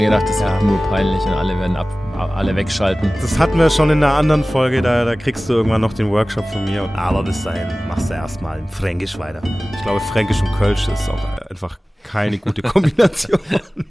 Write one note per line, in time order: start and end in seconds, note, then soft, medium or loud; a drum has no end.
0.00 0.60 A4 medium
0.09 0.93 G1 medium
0.09 4.76 G2 medium
0.09 0.32 B4 medium
0.09 darbuka dum medium
0.09 frame drum medium
0.24 0.54 C5 medium
0.24 darbuka ka soft
0.37 1.36 D5 medium
0.48 1.26 B4 medium
0.60 0.97 A4 medium
0.68 1.94 G4 medium
0.68 darbuka tek medium
0.68 frame drum medium
0.83 darbuka ka soft
0.97 2.10 G1 medium
0.97 2.14 A4 medium
0.97 darbuka dum medium
0.97 frame drum medium
1.26 2.41 B4 medium
1.26 darbuka ka soft
2.13 2.42 G1 medium
2.13 darbuka tek medium
2.13 frame drum medium
2.43 3.27 D2 loud
2.43 darbuka dum medium
2.43 frame drum medium
2.58 darbuka ka soft
2.72 darbuka ka soft
2.87 3.79 E5 medium
2.87 darbuka ka soft
3.01 3.14 D5 medium
3.01 darbuka tek medium
3.01 frame drum medium
3.14 3.34 C5 medium
3.14 4.13 D5 medium
3.28 4.44 G1 medium
3.28 3.66 B4 medium
3.28 darbuka dum medium
3.28 frame drum medium
3.39 4.56 A4 medium
3.52 4.78 G4 medium
3.60 darbuka ka soft
3.66 3.81 B4 medium
3.75 4.81 C5 medium
3.89 darbuka ka soft
4.23 5.21 D5 medium
4.34 5.41 G5 medium
4.47 darbuka tek medium
4.47 frame drum medium
4.76 5.61 G1 medium
4.76 9.42 G2 medium
4.76 darbuka dum loud
4.76 frame drum loud
4.91 darbuka ka soft
5.35 darbuka tek medium
5.35 frame drum medium
5.49 darbuka ka soft
5.63 6.77 G1 medium
5.63 darbuka dum loud
5.63 frame drum medium
5.93 darbuka ka soft
6.38 7.30 E5 medium
6.52 6.73 F#5 medium
6.67 7.32 G5 loud
6.81 7.09 G1 medium
6.81 darbuka tek medium
6.81 frame drum medium
7.10 7.94 D2 loud
7.10 frame drum loud
7.10 darbuka dum medium
7.25 8.12 F#5 medium
7.25 darbuka ka soft
7.55 8.47 E5 medium
7.68 8.88 D5 medium
7.68 darbuka tek medium
7.68 frame drum medium
7.83 darbuka ka soft
7.97 9.11 G1 medium
7.97 darbuka dum medium
7.97 frame drum medium
8.27 darbuka ka soft
9.14 darbuka tek medium
9.14 frame drum medium
9.42 10.27 G1 loud
9.42 11.37 G2 medium
9.42 9.66 F#5 medium
9.42 frame drum medium
9.42 darbuka dum medium
9.57 10.43 G5 medium
9.57 darbuka ka soft
9.73 10.17 A5 loud
9.88 10.60 B5 loud
10.01 darbuka tek medium
10.01 frame drum medium
10.16 10.95 A5 loud
10.16 darbuka ka soft
10.30 11.37 G1 medium
10.30 darbuka dum medium
10.30 frame drum medium
10.46 10.70 G5 medium
10.60 darbuka ka soft
10.64 10.84 F#5 medium
10.78 11.06 G5 medium
10.89 11.37 E5 medium
11.00 11.24 F#5 medium
11.18 11.37 G5 medium